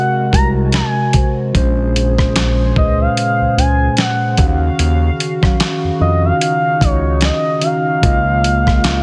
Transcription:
0.00 0.31 C3 loud
0.00 1.51 C3 medium
0.00 0.33 G#3 loud
0.00 1.51 G#3 medium
0.00 0.34 F#4 loud
0.00 1.51 F#4 medium
0.00 0.35 A#4 loud
0.00 0.33 F#5 loud
0.31 0.82 C2 medium
0.31 0.95 C3 medium
0.31 0.96 G#3 medium
0.31 0.96 F#4 medium
0.31 0.97 A#4 medium
0.31 0.48 A#5 loud
0.31 kick medium
0.31 closed hi-hat medium
0.72 1.34 G#5 medium
0.72 snare loud
0.72 closed hi-hat medium
1.13 1.45 C3 medium
1.13 1.46 G#3 medium
1.13 1.46 F#4 medium
1.13 kick medium
1.13 closed hi-hat medium
1.17 1.47 C5 medium
1.53 2.72 A#1 loud
1.53 1.99 A#2 loud
1.53 7.99 C#3 medium
1.53 2.00 G#3 loud
1.53 2.01 C#4 loud
1.53 4.36 G#4 medium
1.53 4.35 C5 medium
1.53 2.01 C5 loud
1.53 kick loud
1.53 closed hi-hat medium
1.96 closed hi-hat medium
2.18 2.62 A#2 medium
2.18 2.63 G#3 medium
2.18 2.64 C#4 medium
2.18 2.64 C5 medium
2.18 kick loud
2.18 cross-stick medium
2.36 snare loud
2.36 closed hi-hat medium
2.75 3.07 C#2 medium
2.75 3.38 A#2 medium
2.75 3.39 G#3 medium
2.75 3.40 C#4 medium
2.75 2.99 D#5 medium
2.75 kick medium
2.79 2.85 B4 medium
2.85 3.44 C5 medium
3.01 3.16 F5 medium
3.17 3.55 F5 loud
3.17 closed hi-hat medium
3.41 3.47 C#2 soft
3.56 3.89 C#2 medium
3.56 4.37 A#2 medium
3.56 4.38 G#3 medium
3.56 4.37 C#4 medium
3.56 4.39 C5 medium
3.56 3.95 G#5 loud
3.56 closed hi-hat medium
3.97 4.58 F#5 loud
3.97 snare loud
3.97 closed hi-hat medium
4.37 4.70 D#2 loud
4.37 5.19 D#3 medium
4.37 5.19 C#4 medium
4.37 7.99 F#4 medium
4.37 5.20 F#4 medium
4.37 5.99 F5 medium
4.37 kick loud
4.37 closed hi-hat medium
4.41 5.21 F5 medium
4.79 5.10 D#2 loud
4.79 closed hi-hat medium
5.20 closed hi-hat medium
5.42 5.56 F#2 medium
5.42 5.86 D#3 medium
5.42 5.87 C#4 medium
5.42 5.88 F#4 medium
5.42 kick loud
5.42 cross-stick medium
5.46 5.89 F5 medium
5.60 snare loud
5.60 closed hi-hat medium
5.84 5.91 F2 medium
5.99 6.32 F2 medium
5.99 6.63 D#3 medium
5.99 6.63 C#4 medium
5.99 8.01 D#4 medium
5.99 6.09 F4 medium
5.99 6.23 D#5 loud
6.03 6.65 F5 medium
6.08 6.67 F#4 medium
6.25 6.40 F5 loud
6.41 6.85 F5 loud
6.41 closed hi-hat medium
6.80 7.31 C#2 medium
6.80 7.44 D#3 medium
6.80 7.44 C#4 medium
6.80 7.45 F#4 medium
6.80 7.25 C#5 medium
6.80 kick medium
6.80 closed hi-hat medium
6.84 7.46 D#5 medium
7.21 7.63 D#5 loud
7.21 snare loud
7.21 closed hi-hat medium
7.61 7.94 D#3 medium
7.61 7.94 C#4 medium
7.61 7.95 F#4 medium
7.61 9.03 F5 loud
7.61 closed hi-hat medium
7.66 7.96 F5 medium
8.01 9.03 C#2 loud
8.01 8.48 C#3 loud
8.01 9.03 D#3 medium
8.01 9.03 A#3 medium
8.01 8.48 A#3 medium
8.01 9.03 F4 medium
8.01 8.49 F4 medium
8.01 8.50 D#5 loud
8.01 kick loud
8.01 closed hi-hat medium
8.44 closed hi-hat medium
8.66 9.03 C#3 medium
8.66 9.03 A#3 medium
8.66 9.03 F4 medium
8.66 9.03 F5 medium
8.66 kick loud
8.66 cross-stick medium
8.84 snare loud
8.84 closed hi-hat medium

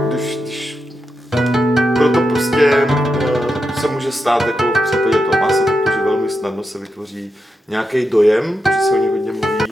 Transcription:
0.00 2.12 D3 soft
0.00 2.64 D4 medium
0.00 2.26 E4 medium
0.00 1.76 G4 medium
0.00 1.46 A4 medium
0.00 1.13 B4 medium
1.32 2.90 B2 soft
1.37 1.95 B4 medium
1.54 2.14 A4 medium
1.76 4.12 G4 medium
1.96 2.35 B4 medium
2.14 2.52 A4 medium
2.35 4.39 B4 medium
2.53 4.58 A4 medium
2.72 5.32 E4 medium
2.89 5.11 D3 medium
2.89 2.96 D4 medium
2.97 3.04 D4 soft
3.05 3.13 D4 medium
3.14 3.20 D4 soft
3.20 3.26 D4 medium
3.27 3.34 D4 soft
3.35 3.41 D4 soft
3.42 3.48 D4 soft
3.49 3.55 D4 soft
3.55 3.62 D4 soft
3.62 3.68 D4 soft
3.69 3.76 D4 soft
3.77 3.82 D4 medium
3.83 6.63 D4 soft
4.40 4.92 B4 medium
4.59 5.12 A4 medium
4.75 5.32 G4 medium
4.92 5.49 B4 medium
5.12 5.67 A4 medium
5.32 5.86 G4 medium
5.49 7.53 B4 medium
5.67 7.86 A4 medium
5.86 6.64 G4 medium
6.64 8.21 E4 medium
8.65 9.65 G4 medium
9.43 9.65 A4 medium
9.60 9.65 B4 medium

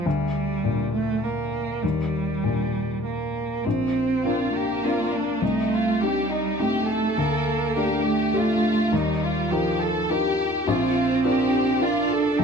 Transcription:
0.06 1.79 D2 soft
0.06 0.92 G3 medium
0.64 1.83 A#2 soft
0.93 1.25 A3 medium
1.23 1.84 A#3 medium
1.82 3.61 D#2 soft
1.82 3.04 G3 medium
2.44 3.65 A#2 soft
3.05 3.66 A#3 soft
3.64 4.23 A#1 soft
3.64 4.52 C4 medium
4.24 4.79 C4 soft
4.24 4.79 D4 soft
4.24 4.52 F4 soft
4.24 4.80 A#4 soft
4.53 5.44 A#3 medium
4.53 4.83 G4 soft
4.84 5.38 C4 soft
4.84 5.38 D4 soft
4.84 5.13 F4 soft
4.84 5.39 A#4 soft
5.13 5.42 D4 soft
5.42 5.99 C2 soft
5.42 6.02 A3 medium
5.42 5.71 D#4 soft
5.71 6.01 F4 soft
6.00 6.61 G3 medium
6.00 6.56 C4 soft
6.00 6.57 D#4 soft
6.00 6.30 G4 soft
6.00 6.57 G4 soft
6.30 6.59 D#4 soft
6.58 7.18 A3 medium
6.58 7.13 C4 soft
6.58 7.14 D#4 soft
6.58 6.88 G4 soft
6.58 7.14 G4 soft
6.87 7.75 A4 soft
7.17 7.74 D2 soft
7.17 8.04 A#3 medium
7.76 8.30 A3 soft
7.76 8.30 D4 soft
7.76 8.30 G4 soft
7.76 8.33 G4 soft
8.05 8.95 A3 medium
8.33 8.88 A3 soft
8.33 8.88 D4 soft
8.33 8.93 F4 medium
8.33 8.88 G4 soft
8.92 9.49 D#2 soft
8.92 9.52 G3 medium
8.92 9.22 D#4 soft
9.23 9.51 F4 soft
9.50 10.08 F3 medium
9.50 10.05 D#4 soft
9.50 10.05 F4 soft
9.50 9.79 G4 soft
9.50 10.05 A#4 soft
9.81 10.09 A4 medium
10.09 10.63 D#4 soft
10.09 10.63 F4 soft
10.09 10.66 G4 medium
10.09 10.63 A#4 soft
10.66 11.23 A#1 medium
10.66 11.83 C4 medium
10.66 11.24 F4 medium
11.24 11.77 D4 soft
11.24 11.78 F4 soft
11.24 11.80 G4 medium
11.24 11.78 A#4 soft
11.81 12.34 D4 soft
11.81 12.40 D4 medium
11.81 12.10 F4 medium
11.81 12.35 F4 soft
11.81 12.35 A#4 soft
12.11 12.39 A4 medium
12.39 12.44 C2 medium
12.39 12.44 D#4 medium
12.39 12.44 G4 soft

